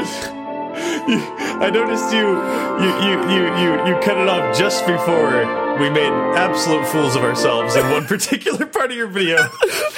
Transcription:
Already playing: viola section C#4, violin section E5, flute section A5
0.45 double bass section E1, tuba E1, cello section E2, viola section D4
0.69 viola section E4
0.92 violin section A4 E5, clarinet A4, glockenspiel A5
1.05 clarinet C5, glockenspiel C6
1.16 viola section F#4, clarinet A#4, glockenspiel A#5
1.29 clarinet A4, glockenspiel A5
1.39 tuba F1, double bass section F1, cello section F2, bassoon F3, french horn section A3 C4, clarinet G4, oboe C5, glockenspiel G5, flute section A5
1.52 clarinet F4, glockenspiel F6
1.64 clarinet A4, glockenspiel A5
1.76 clarinet G4, glockenspiel G5
1.87 viola section A3 C4, clarinet F4, violin section F4, glockenspiel F6
2.00 clarinet A4, glockenspiel A5
2.10 clarinet G4, glockenspiel G5
2.22 clarinet F4, glockenspiel F6
2.32 tuba C2, double bass section C2, cello section C2, bassoon G3, french horn section A#3, clarinet E4, violin section C5, flute section A#5, glockenspiel E6
2.57 clarinet D4, glockenspiel D6
2.79 viola section A#3 C4, clarinet E4, violin section G4, glockenspiel E6
2.90 clarinet F4, glockenspiel F6
3.01 clarinet G4, glockenspiel G5
3.13 clarinet G4, glockenspiel G5
3.24 tuba F1, double bass section F1, cello section F2, bassoon F3, french horn section A3, clarinet F4, violin section D5, flute section A5, glockenspiel F6
3.48 clarinet G4, glockenspiel G5
3.71 viola section A3 C4, violin section F4 C5, clarinet A4, glockenspiel A5
3.95 clarinet A#4, glockenspiel A#5
4.17 cello section C2, double bass section C2, tuba C2, clarinet A4, violin section F5, glockenspiel A5
4.63 viola section A3 C4, violin section F4, clarinet C5, glockenspiel C6
4.76 clarinet E5, glockenspiel E6
4.85 clarinet D5, glockenspiel D6
4.97 clarinet C5, glockenspiel C6
5.09 double bass section A#1, tuba A#1, cello section A#2, french horn section F3 D4, clarinet A#4, oboe D5, violin section D5, glockenspiel A#5
5.20 clarinet A4, glockenspiel A5
5.32 clarinet D5, glockenspiel D6
5.43 clarinet C5, glockenspiel C6
5.54 viola section A3 D4, violin section F4 A#4, clarinet A#4, glockenspiel A#5
5.66 clarinet D5, glockenspiel D6
5.77 clarinet C5, glockenspiel C6
5.89 clarinet A#4, glockenspiel A#5
6.00 tuba F1, double bass section F1, cello section F2, french horn section D#4, clarinet A4, violin section C5, oboe D#5, glockenspiel A5, flute section C6
6.23 clarinet G4, glockenspiel G5
6.46 viola section C4 D#4, violin section F4 F5, clarinet A4, glockenspiel A5
6.58 clarinet A#4, glockenspiel A#5
6.70 clarinet C5, glockenspiel C6
6.82 clarinet C5, glockenspiel C6
6.92 tuba A#1, double bass section A#1, cello section A#2, bassoon F3, french horn section D4, clarinet A#4, oboe D5, violin section D5, glockenspiel A#5, flute section D6
7.15 clarinet C5, glockenspiel C6
7.37 viola section A#3 D4, violin section F4 A#4, clarinet D5, glockenspiel D6
7.60 clarinet E5, glockenspiel E6
7.82 double bass section F1, tuba F1, cello section F2, clarinet D5, glockenspiel D6

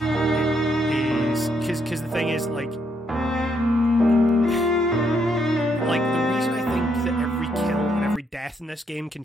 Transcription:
Already playing: grand piano D#1 D#2, cello D#4
0.14 grand piano G3 A#3 D#4
1.11 grand piano A#2
2.12 grand piano G3 A#3 D#4
3.09 grand piano D#2, cello C4
3.55 cello A#3
4.00 grand piano G3 A#3 D#4
4.44 cello F4
4.92 grand piano A#2, cello D#4
5.14 cello F4
5.37 cello D#4
5.58 cello D4
5.80 grand piano G3 A#3 D#4, cello C4
6.66 grand piano D#2, cello B3
7.50 grand piano F3 B3 D4, cello G#3

